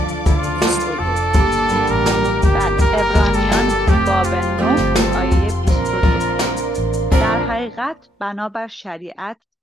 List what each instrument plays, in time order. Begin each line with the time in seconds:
Already playing: fingered electric bass D2, steel-string acoustic guitar F3 D4 F4 A4, string section A4 D5 F5 D6
0.09 shaker
0.25 fingered electric bass D2, steel-string acoustic guitar F3 D4 F4 A4, trumpet F4, kick, shaker
0.44 shaker
0.61 steel-string acoustic guitar F3 D4 F4 A4, snare, shaker
0.80 shaker
0.99 fingered electric bass F1, trumpet A4
1.16 shaker
1.34 fingered electric bass G1, steel-string acoustic guitar G3 A#3 D4 G4, string section A#3 G5, kick, shaker
1.52 shaker
1.69 steel-string acoustic guitar G2 D3 G3 A#3 D4 G4, shaker
1.87 fingered electric bass A1, trumpet A#4, shaker
2.06 snare, shaker
2.23 steel-string acoustic guitar G3 A#3 D4 G4, shaker
2.42 fingered electric bass G1, trumpet G4, kick, shaker
2.61 shaker
2.77 steel-string acoustic guitar G3 A#3 D4 G4, trumpet A#4, kick, shaker
2.97 trumpet A#4, shaker
3.14 fingered electric bass G1, steel-string acoustic guitar G3 A#3 D4 G4, kick, shaker
3.34 trumpet A4, shaker
3.50 steel-string acoustic guitar G3 A#3 D4 G4, snare, shaker
3.70 shaker
3.86 fingered electric bass F1, steel-string acoustic guitar F3 A3 C4 F4 G4, trumpet G4, string section A4 F5 C6, kick, shaker
4.06 shaker
4.24 trumpet F4, shaker
4.42 shaker
4.58 steel-string acoustic guitar F3 A3 C4 F4 G4, trumpet G4
4.77 fingered electric bass G1, snare, shaker
4.95 trumpet A4, snare, shaker
5.13 steel-string acoustic guitar C4 F4 G4, shaker
5.32 fingered electric bass F1, kick, shaker
5.49 shaker
5.67 fingered electric bass A#1, steel-string acoustic guitar F3 C4 D4 A#4, string section A#4 D5, trumpet A#4, kick, shaker
5.85 shaker
6.03 fingered electric bass A#1, steel-string acoustic guitar F3 C4 D4 A#4, kick
6.20 shaker
6.38 steel-string acoustic guitar F3 C4 D4 A#4, snare, shaker
6.57 shaker
6.75 fingered electric bass A1, shaker
6.93 shaker
7.11 fingered electric bass A#1, steel-string acoustic guitar A#2 D3 F3 C4 D4 A#4, string section A#3 A#4 C5 D5 F5, trumpet A#4, kick, crash